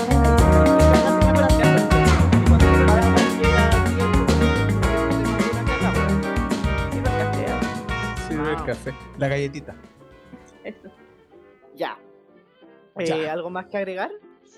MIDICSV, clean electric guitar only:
0, 0, Header, 1, 3, 480
1, 0, Start_track
1, 0, Key_signature, -6, "minor"
1, 0, Tempo, 555556
1, 332, Time_signature, 4, 2, 24, 8
1, 11788, End_track
2, 0, Start_track
2, 0, Title_t, "Clean electric guitar"
2, 0, Program_c, 0, 27
2, 96, Note_on_c, 0, 61, 71
2, 170, Note_off_c, 0, 61, 0
2, 213, Note_on_c, 0, 63, 72
2, 287, Note_off_c, 0, 63, 0
2, 570, Note_on_c, 0, 61, 79
2, 645, Note_off_c, 0, 61, 0
2, 686, Note_on_c, 0, 61, 85
2, 763, Note_off_c, 0, 61, 0
2, 809, Note_on_c, 0, 58, 88
2, 884, Note_off_c, 0, 58, 0
2, 1167, Note_on_c, 0, 63, 72
2, 1243, Note_off_c, 0, 63, 0
2, 1410, Note_on_c, 0, 61, 80
2, 1485, Note_off_c, 0, 61, 0
2, 1527, Note_on_c, 0, 56, 88
2, 1603, Note_off_c, 0, 56, 0
2, 2008, Note_on_c, 0, 58, 79
2, 2083, Note_off_c, 0, 58, 0
2, 2129, Note_on_c, 0, 58, 80
2, 2205, Note_off_c, 0, 58, 0
2, 2488, Note_on_c, 0, 63, 100
2, 2564, Note_off_c, 0, 63, 0
2, 2610, Note_on_c, 0, 61, 74
2, 2686, Note_off_c, 0, 61, 0
2, 2730, Note_on_c, 0, 58, 82
2, 2806, Note_off_c, 0, 58, 0
2, 3093, Note_on_c, 0, 56, 74
2, 3167, Note_off_c, 0, 56, 0
2, 3333, Note_on_c, 0, 58, 72
2, 3407, Note_off_c, 0, 58, 0
2, 3573, Note_on_c, 0, 61, 82
2, 3647, Note_off_c, 0, 61, 0
2, 3813, Note_on_c, 0, 58, 71
2, 3887, Note_off_c, 0, 58, 0
2, 4052, Note_on_c, 0, 56, 68
2, 4127, Note_off_c, 0, 56, 0
2, 4410, Note_on_c, 0, 61, 77
2, 4485, Note_off_c, 0, 61, 0
2, 4536, Note_on_c, 0, 58, 75
2, 4610, Note_off_c, 0, 58, 0
2, 4656, Note_on_c, 0, 56, 88
2, 4730, Note_off_c, 0, 56, 0
2, 5016, Note_on_c, 0, 54, 70
2, 5090, Note_off_c, 0, 54, 0
2, 5260, Note_on_c, 0, 55, 75
2, 5333, Note_off_c, 0, 55, 0
2, 5500, Note_on_c, 0, 58, 68
2, 5573, Note_off_c, 0, 58, 0
2, 5622, Note_on_c, 0, 61, 75
2, 5694, Note_off_c, 0, 61, 0
2, 5981, Note_on_c, 0, 61, 69
2, 6053, Note_off_c, 0, 61, 0
2, 6338, Note_on_c, 0, 61, 88
2, 6411, Note_off_c, 0, 61, 0
2, 6458, Note_on_c, 0, 59, 79
2, 6531, Note_off_c, 0, 59, 0
2, 6579, Note_on_c, 0, 58, 83
2, 6652, Note_off_c, 0, 58, 0
2, 6936, Note_on_c, 0, 56, 59
2, 7010, Note_off_c, 0, 56, 0
2, 7177, Note_on_c, 0, 58, 75
2, 7251, Note_off_c, 0, 58, 0
2, 7415, Note_on_c, 0, 59, 84
2, 7490, Note_off_c, 0, 59, 0
2, 7657, Note_on_c, 0, 58, 62
2, 7731, Note_off_c, 0, 58, 0
2, 7900, Note_on_c, 0, 56, 72
2, 7973, Note_off_c, 0, 56, 0
2, 8259, Note_on_c, 0, 59, 69
2, 8332, Note_off_c, 0, 59, 0
2, 8378, Note_on_c, 0, 58, 80
2, 8452, Note_off_c, 0, 58, 0
2, 8497, Note_on_c, 0, 56, 85
2, 8571, Note_off_c, 0, 56, 0
2, 8855, Note_on_c, 0, 54, 69
2, 8929, Note_off_c, 0, 54, 0
2, 9096, Note_on_c, 0, 56, 66
2, 9170, Note_off_c, 0, 56, 0
2, 9332, Note_on_c, 0, 58, 62
2, 9408, Note_off_c, 0, 58, 0
2, 9457, Note_on_c, 0, 61, 70
2, 9531, Note_off_c, 0, 61, 0
2, 9812, Note_on_c, 0, 61, 68
2, 9888, Note_off_c, 0, 61, 0
2, 11788, End_track
3, 0, Start_track
3, 0, Title_t, "Muted clean electric guitar strokes"
3, 454, Note_on_c, 9, 29, 42
3, 540, Note_off_c, 9, 29, 0
3, 1051, Note_on_c, 9, 29, 47
3, 1137, Note_off_c, 9, 29, 0
3, 1289, Note_on_c, 9, 29, 49
3, 1375, Note_off_c, 9, 29, 0
3, 1771, Note_on_c, 9, 29, 46
3, 1857, Note_off_c, 9, 29, 0
3, 2367, Note_on_c, 9, 29, 44
3, 2454, Note_off_c, 9, 29, 0
3, 2971, Note_on_c, 9, 29, 42
3, 3057, Note_off_c, 9, 29, 0
3, 3456, Note_on_c, 9, 29, 43
3, 3542, Note_off_c, 9, 29, 0
3, 3933, Note_on_c, 9, 29, 43
3, 4020, Note_off_c, 9, 29, 0
3, 4292, Note_on_c, 9, 29, 44
3, 4379, Note_off_c, 9, 29, 0
3, 4898, Note_on_c, 9, 29, 43
3, 4984, Note_off_c, 9, 29, 0
3, 5378, Note_on_c, 9, 29, 52
3, 5464, Note_off_c, 9, 29, 0
3, 5742, Note_on_c, 9, 29, 43
3, 5829, Note_off_c, 9, 29, 0
3, 6222, Note_on_c, 9, 29, 40
3, 6309, Note_off_c, 9, 29, 0
3, 6817, Note_on_c, 9, 29, 50
3, 6904, Note_off_c, 9, 29, 0
3, 7293, Note_on_c, 9, 29, 48
3, 7379, Note_off_c, 9, 29, 0
3, 7779, Note_on_c, 9, 29, 42
3, 7866, Note_off_c, 9, 29, 0
3, 8140, Note_on_c, 9, 29, 39
3, 8227, Note_off_c, 9, 29, 0
3, 8734, Note_on_c, 9, 29, 46
3, 8821, Note_off_c, 9, 29, 0
3, 9214, Note_on_c, 9, 29, 47
3, 9300, Note_off_c, 9, 29, 0
3, 9573, Note_on_c, 9, 29, 45
3, 9659, Note_off_c, 9, 29, 0
3, 11788, End_track
0, 0, End_of_file